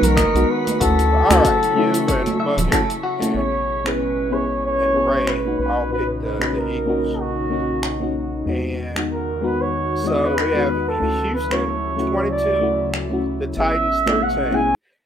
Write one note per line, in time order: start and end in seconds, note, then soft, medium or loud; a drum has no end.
0.00 0.25 B1 medium
0.00 0.79 D#3 medium
0.00 0.29 G#3 loud
0.00 0.79 G#3 medium
0.00 0.30 B3 medium
0.00 0.30 D#4 medium
0.00 0.31 F#4 loud
0.00 0.79 F#4 loud
0.00 3.38 C#6 medium
0.00 3.38 B6 medium
0.00 open hi-hat soft
0.00 low conga medium
0.04 0.51 A#4 loud
0.04 cabasa medium
0.17 0.46 D#5 loud
0.17 finger snap medium
0.17 kick loud
0.17 open hi-hat medium
0.17 high conga medium
0.17 cabasa medium
0.33 0.45 B1 medium
0.33 0.77 G#3 medium
0.33 0.77 B3 medium
0.33 0.78 D#4 medium
0.33 0.78 F#4 loud
0.33 open hi-hat soft
0.33 cabasa soft
0.50 0.83 B4 loud
0.67 open hi-hat soft
0.67 high conga medium
0.67 cabasa medium
0.80 1.23 D2 loud
0.80 3.34 C#3 medium
0.80 3.34 F#3 medium
0.80 1.26 A3 medium
0.80 1.26 C#4 medium
0.80 3.34 E4 medium
0.80 1.27 E4 medium
0.80 1.10 F#4 medium
0.80 1.27 F#4 medium
0.80 2.73 A4 loud
0.80 kick loud
0.80 open hi-hat medium
0.80 cabasa medium
0.99 open hi-hat soft
0.99 cabasa soft
1.29 1.41 D2 loud
1.29 1.72 A3 medium
1.29 1.73 C#4 medium
1.29 1.73 E4 medium
1.29 1.74 F#4 loud
1.29 finger snap medium
1.29 open hi-hat medium
1.29 high conga medium
1.29 cabasa medium
1.45 1.74 F#4 medium
1.45 kick medium
1.45 open hi-hat medium
1.45 cabasa medium
1.63 open hi-hat soft
1.63 cabasa soft
1.75 2.36 A3 loud
1.75 2.37 C#4 medium
1.75 2.37 E4 medium
1.75 2.38 F#4 loud
1.94 open hi-hat soft
1.94 cabasa medium
2.08 2.39 C#5 medium
2.08 kick loud
2.08 open hi-hat medium
2.08 cabasa soft
2.26 open hi-hat soft
2.26 high conga loud
2.26 cabasa soft
2.40 2.59 E5 loud
2.57 2.68 D1 medium
2.57 open hi-hat soft
2.57 low conga medium
2.57 cabasa medium
2.71 2.81 A3 medium
2.71 2.81 C#4 medium
2.71 2.82 E4 medium
2.71 2.82 F#4 loud
2.71 2.91 A4 loud
2.71 finger snap medium
2.71 kick loud
2.71 open hi-hat medium
2.71 high conga medium
2.71 cabasa medium
2.90 open hi-hat soft
2.90 cabasa soft
3.03 3.33 F#4 loud
3.20 3.32 A3 medium
3.20 3.32 C#4 medium
3.20 3.33 E4 medium
3.20 3.33 A4 medium
3.20 open hi-hat soft
3.20 high conga medium
3.20 cabasa medium
3.34 5.56 A1 medium
3.34 5.57 B2 medium
3.34 5.57 G#3 medium
3.34 3.81 B3 medium
3.34 3.81 C#4 medium
3.34 5.57 C#4 medium
3.34 3.81 E4 medium
3.34 3.82 G#4 medium
3.34 3.89 C#5 loud
3.84 4.28 B3 medium
3.84 4.28 C#4 medium
3.84 4.29 E4 medium
3.84 4.29 G#4 medium
3.84 4.35 B4 medium
3.84 finger snap medium
4.30 4.91 B3 medium
4.30 4.92 C#4 medium
4.30 4.92 E4 medium
4.30 4.93 G#4 medium
4.30 4.65 C#5 medium
4.66 5.30 C#5 loud
4.94 5.40 B3 medium
4.94 5.41 C#4 medium
4.94 5.41 E4 medium
4.94 5.42 G#4 medium
5.27 5.60 B4 medium
5.27 finger snap medium
5.45 5.88 A#3 medium
5.45 5.88 C#4 medium
5.45 5.89 D#4 medium
5.45 5.89 F#4 medium
5.59 8.44 B1 medium
5.59 8.44 A#2 medium
5.59 8.44 C#3 medium
5.59 8.44 D#4 medium
5.59 5.90 B4 medium
5.89 6.36 A#2 medium
5.89 6.37 C#4 medium
5.89 6.37 D#4 medium
5.89 6.37 F#4 medium
5.89 6.07 B4 medium
6.25 6.59 B4 medium
6.39 6.83 A#3 medium
6.39 6.83 C#4 medium
6.39 6.84 D#4 medium
6.39 6.84 F#4 medium
6.39 finger snap medium
6.57 7.22 A#4 medium
6.86 7.47 A#3 medium
6.86 7.48 C#4 medium
6.86 7.48 D#4 medium
6.86 7.49 F#4 medium
7.21 8.16 F#4 medium
7.50 7.96 A#3 medium
7.50 7.97 C#4 medium
7.50 7.97 D#4 medium
7.50 7.98 F#4 medium
7.83 finger snap medium
8.00 8.43 A#3 medium
8.00 8.44 C#4 medium
8.00 8.44 D#4 medium
8.00 8.45 F#4 medium
8.46 10.99 E2 medium
8.46 10.99 D#3 medium
8.46 8.92 G#3 medium
8.46 11.00 G#3 medium
8.46 8.92 B3 medium
8.46 8.93 D#4 medium
8.46 11.00 F#4 medium
8.46 8.93 F#4 medium
8.95 9.38 G#3 medium
8.95 9.39 B3 medium
8.95 9.39 D#4 medium
8.95 9.40 F#4 medium
8.95 finger snap medium
9.13 9.46 A#4 medium
9.41 10.02 G#3 medium
9.41 10.03 B3 medium
9.41 10.03 D#4 medium
9.41 10.04 F#4 medium
9.41 9.63 B4 medium
9.61 10.09 C#5 medium
10.04 10.50 G#3 medium
10.04 10.51 B3 medium
10.04 10.52 D#4 medium
10.04 10.52 F#4 medium
10.04 10.27 D#5 medium
10.25 10.90 B4 loud
10.38 finger snap medium
10.54 10.98 G#3 medium
10.54 10.98 B3 medium
10.54 10.99 D#4 medium
10.54 10.99 F#4 medium
10.89 11.34 A4 medium
11.00 13.54 D2 medium
11.00 13.55 C#3 medium
11.00 13.55 F#3 medium
11.00 11.46 A3 medium
11.00 11.47 C#4 medium
11.00 11.47 E4 medium
11.00 13.55 E4 medium
11.00 11.48 F#4 medium
11.34 11.54 B4 medium
11.50 11.94 A3 medium
11.50 11.94 C#4 medium
11.50 11.95 E4 medium
11.50 11.95 F#4 medium
11.50 12.16 C#5 medium
11.50 finger snap medium
11.96 12.58 A3 medium
11.96 12.58 C#4 medium
11.96 12.59 E4 medium
11.96 12.59 F#4 medium
12.17 12.29 C#5 medium
12.31 12.90 D5 medium
12.59 13.07 C#3 medium
12.59 13.06 A3 medium
12.59 13.07 E4 medium
12.59 13.08 F#4 medium
12.94 finger snap medium
13.10 13.53 A3 medium
13.10 13.54 C#4 medium
13.10 13.54 E4 medium
13.10 13.55 F#4 medium
13.57 14.75 A1 medium
13.57 14.75 B2 medium
13.57 14.75 G#3 medium
13.57 14.02 B3 medium
13.57 14.75 C#4 medium
13.57 14.03 C#4 medium
13.57 14.03 E4 medium
13.57 14.04 G#4 medium
13.57 14.25 E5 loud
14.06 14.49 B3 medium
14.06 14.49 C#4 medium
14.06 14.50 E4 medium
14.06 14.50 G#4 medium
14.06 finger snap medium
14.06 high conga medium
14.23 14.57 F#5 medium
14.51 14.75 B3 medium
14.51 14.75 C#4 medium
14.51 14.75 E4 medium
14.51 14.75 G#4 medium
14.51 high conga medium
14.55 14.75 G#5 loud